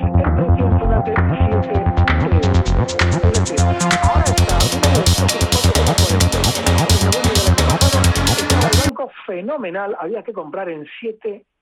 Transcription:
0.00 0.06 F2 medium
0.00 4.42 F3 medium
0.00 4.42 C4 medium
0.14 0.20 F2 medium
0.14 shaker medium
0.25 0.39 D#2 medium
0.25 clap loud
0.25 shaker soft
0.37 0.43 F3 loud
0.37 shaker soft
0.48 0.55 F2 loud
0.60 0.69 F#2 medium
0.60 shaker medium
0.71 0.78 F2 loud
0.71 shaker soft
0.83 0.96 F1 medium
0.83 shaker soft
0.94 1.01 C3 loud
1.06 shaker medium
1.17 1.30 F2 medium
1.17 clap loud
1.17 shaker soft
1.29 1.35 F3 loud
1.29 shaker soft
1.40 1.46 F2 loud
1.51 1.61 F#2 medium
1.51 shaker medium
1.63 shaker soft
1.74 1.78 F2 medium
1.74 shaker soft
1.86 1.90 F2 medium
1.97 2.04 F2 medium
1.97 shaker medium
2.09 2.22 D#2 medium
2.09 clap loud
2.09 shaker soft
2.20 2.26 F3 loud
2.20 shaker soft
2.32 2.38 F2 loud
2.43 2.52 F#2 medium
2.43 shaker medium
2.54 2.61 F2 loud
2.54 shaker medium
2.66 2.79 F1 medium
2.66 shaker soft
2.77 2.84 C3 loud
2.89 shaker medium
3.00 3.13 F2 medium
3.00 clap loud
3.00 shaker medium
3.12 3.18 F3 loud
3.12 shaker soft
3.23 3.29 F2 loud
3.35 3.44 F#2 medium
3.35 shaker medium
3.46 swell medium
3.46 shaker medium
3.58 3.70 F2 medium
3.58 shaker soft
3.69 3.73 F#2 medium
3.80 3.90 F3 medium
3.80 shaker medium
3.92 3.96 F3 medium
3.92 clap loud
3.92 shaker medium
4.03 4.07 F2 loud
4.03 shaker soft
4.15 4.21 D#2 loud
4.26 4.32 F#2 medium
4.26 shaker medium
4.38 4.44 F2 loud
4.38 closed hi-hat medium
4.38 ride medium
4.38 riser medium
4.49 4.62 F1 medium
4.49 snare soft
4.49 closed hi-hat medium
4.60 4.67 C3 loud
4.60 open hi-hat loud
4.60 ride medium
4.72 closed hi-hat medium
4.72 ride soft
4.83 4.97 F2 medium
4.83 snare loud
4.83 closed hi-hat medium
4.83 ride medium
4.95 5.01 F3 loud
4.95 closed hi-hat medium
5.06 5.13 F2 loud
5.06 open hi-hat loud
5.06 ride medium
5.18 5.27 F#2 medium
5.18 closed hi-hat medium
5.28 closed hi-hat loud
5.28 ride loud
5.41 5.45 F2 medium
5.41 closed hi-hat medium
5.52 5.56 F2 medium
5.52 open hi-hat loud
5.52 ride medium
5.63 5.70 F2 medium
5.63 snare soft
5.63 closed hi-hat medium
5.75 5.88 D#2 medium
5.75 snare loud
5.75 closed hi-hat medium
5.75 ride medium
5.87 5.93 F3 loud
5.87 snare soft
5.87 closed hi-hat medium
5.98 6.04 F2 loud
5.98 open hi-hat loud
5.98 ride medium
6.09 6.19 F#2 medium
6.09 closed hi-hat medium
6.09 ride soft
6.20 6.27 F2 loud
6.20 closed hi-hat loud
6.20 ride medium
6.32 6.45 F1 medium
6.32 snare soft
6.32 closed hi-hat medium
6.44 6.50 C3 loud
6.44 open hi-hat loud
6.44 ride medium
6.55 snare soft
6.55 closed hi-hat medium
6.66 6.80 F2 medium
6.66 snare loud
6.66 closed hi-hat medium
6.66 ride medium
6.78 6.84 F3 loud
6.78 closed hi-hat medium
6.78 ride soft
6.89 6.96 F2 loud
6.89 snare medium
6.89 open hi-hat loud
6.89 ride medium
7.01 7.10 F#2 medium
7.01 closed hi-hat medium
7.12 closed hi-hat medium
7.12 ride medium
7.24 7.28 F2 medium
7.24 snare soft
7.24 closed hi-hat medium
7.35 7.39 F2 medium
7.35 open hi-hat loud
7.35 ride medium
7.47 7.53 F2 loud
7.47 closed hi-hat medium
7.58 7.71 D#2 medium
7.58 snare loud
7.58 closed hi-hat medium
7.58 ride medium
7.70 7.76 F3 loud
7.70 closed hi-hat medium
7.81 7.87 F2 loud
7.81 open hi-hat loud
7.81 ride medium
7.93 8.02 F#2 medium
7.93 snare soft
7.93 closed hi-hat medium
8.04 8.10 F2 loud
8.04 closed hi-hat medium
8.04 ride medium
8.15 8.28 F1 medium
8.15 snare soft
8.15 closed hi-hat medium
8.27 8.33 C3 loud
8.27 open hi-hat loud
8.27 ride medium
8.38 closed hi-hat medium
8.38 ride soft
8.50 8.63 F2 medium
8.50 snare loud
8.50 closed hi-hat medium
8.50 ride medium
8.61 8.68 F3 loud
8.61 closed hi-hat medium
8.73 8.79 F2 loud
8.73 open hi-hat loud
8.73 ride medium
8.84 8.89 F#2 medium
8.84 closed hi-hat medium

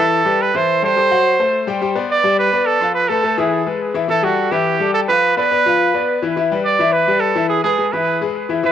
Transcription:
0.00 0.20 E3 medium
0.00 0.20 E4 medium
0.00 0.43 A4 medium
0.00 0.20 E5 medium
0.25 0.48 G3 medium
0.25 0.49 G4 medium
0.25 0.49 B4 medium
0.41 0.57 B4 medium
0.54 0.77 E3 medium
0.54 0.77 E4 medium
0.54 0.83 C5 medium
0.54 0.78 E5 medium
0.82 0.94 G3 medium
0.82 0.94 G4 medium
0.82 0.94 A4 medium
0.82 1.65 C5 loud
0.96 1.08 G3 medium
0.96 1.08 G4 medium
0.96 1.08 A4 medium
1.11 1.34 F#3 medium
1.11 1.35 F#4 medium
1.11 1.35 F#5 medium
1.40 1.63 A3 medium
1.40 1.63 A4 medium
1.40 1.63 C5 medium
1.67 1.79 G3 medium
1.67 1.79 G4 medium
1.67 1.80 G5 medium
1.82 1.93 G3 medium
1.82 1.94 G4 medium
1.82 1.94 G5 medium
1.96 2.19 B3 medium
1.96 2.19 B4 medium
1.96 2.19 D5 medium
2.11 2.37 D5 medium
2.24 2.48 G3 medium
2.24 2.48 G4 medium
2.24 2.48 G5 medium
2.39 2.68 B4 loud
2.53 2.76 B3 medium
2.53 2.76 B4 medium
2.53 2.76 D5 medium
2.66 2.94 A4 medium
2.81 3.04 F3 medium
2.81 3.05 F4 medium
2.81 3.05 F5 medium
2.94 3.10 B4 medium
3.08 3.21 A3 medium
3.08 3.40 A4 medium
3.08 3.21 A4 medium
3.08 3.22 B4 medium
3.24 3.35 A3 medium
3.24 3.36 A4 medium
3.24 3.36 B4 medium
3.38 3.61 E3 medium
3.38 3.61 E4 medium
3.38 3.67 G#4 medium
3.38 3.62 E5 medium
3.66 3.90 G#3 medium
3.66 3.90 G#4 medium
3.66 3.90 B4 medium
3.94 4.06 E3 medium
3.94 4.06 E4 medium
3.94 4.07 E5 medium
4.08 4.20 E3 medium
4.08 4.21 E4 medium
4.08 4.25 A4 medium
4.08 4.21 E5 medium
4.22 4.46 G3 medium
4.22 4.53 F#4 medium
4.22 4.46 G4 medium
4.22 4.47 A4 medium
4.51 4.75 E3 medium
4.51 4.75 E4 medium
4.51 4.94 G4 medium
4.51 4.75 E5 medium
4.80 5.03 G3 medium
4.80 5.03 G4 medium
4.80 5.04 A4 medium
4.94 5.01 A4 medium
5.08 5.32 F3 medium
5.08 5.32 F4 medium
5.08 5.35 B4 loud
5.08 5.32 F5 medium
5.37 5.49 B3 medium
5.37 5.49 B4 medium
5.37 6.18 B4 loud
5.37 5.49 D5 medium
5.51 5.63 B3 medium
5.51 5.63 B4 medium
5.51 5.63 D5 medium
5.65 5.89 F3 medium
5.65 5.89 F4 medium
5.65 5.89 F5 medium
5.94 6.17 B3 medium
5.94 6.17 B4 medium
5.94 6.17 D5 medium
6.22 6.34 E3 medium
6.22 6.34 E4 medium
6.22 6.34 E5 medium
6.36 6.48 E3 medium
6.36 6.48 E4 medium
6.36 6.48 E5 medium
6.51 6.74 G3 medium
6.51 6.74 G4 medium
6.51 6.75 B4 medium
6.65 6.94 D5 medium
6.79 7.02 E3 medium
6.79 7.02 E4 medium
6.79 7.03 E5 medium
6.92 7.22 B4 medium
7.07 7.31 G3 medium
7.07 7.31 G4 medium
7.07 7.31 B4 medium
7.20 7.49 A4 medium
7.35 7.59 E3 medium
7.35 7.59 E4 medium
7.35 7.59 E5 medium
7.49 7.63 G#4 medium
7.64 7.76 G#3 medium
7.64 7.94 G#4 medium
7.64 7.76 G#4 medium
7.64 7.76 B4 medium
7.78 7.90 G#3 medium
7.78 7.90 G#4 medium
7.78 7.90 B4 medium
7.92 8.16 E3 medium
7.92 8.16 E4 medium
7.92 8.21 B4 medium
7.92 8.16 E5 medium
8.21 8.44 G#3 medium
8.21 8.44 G#4 medium
8.21 8.44 B4 medium
8.49 8.61 E3 medium
8.49 8.61 E4 medium
8.49 8.61 E5 medium
8.63 8.71 E3 medium
8.63 8.71 E4 medium
8.63 8.71 B4 medium
8.63 8.71 E5 medium

